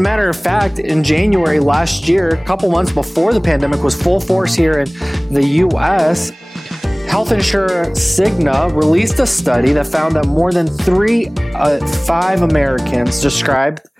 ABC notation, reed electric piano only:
X:1
M:4/4
L:1/16
Q:"Swing 16ths" 1/4=106
K:Gm
V:1 name="Reed electric piano"
[F,B,DG]3 [F,B,DG]6- [F,B,DG] [F,B,DG]6 | z3 [F,B,DA]6- [F,B,DA] [F,B,DA]6- | [F,B,DA]3 [F,B,DA]6- [F,B,DA] [F,B,DA]2 z4 | [F,B,DG]3 [F,B,DG]6- [F,B,DG] [F,B,DG]6- |
[F,B,DG]3 [F,B,DG]6- [F,B,DG] z4 [F,B,D]2- | [F,B,D]3 [F,B,Da]6- [F,B,Da] [F,B,Da]6 |]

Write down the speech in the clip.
matter of fact, in January last year, a couple months before the pandemic was full force here in the US, health insurer Cigna released a study that found that more than three, uh, five Americans described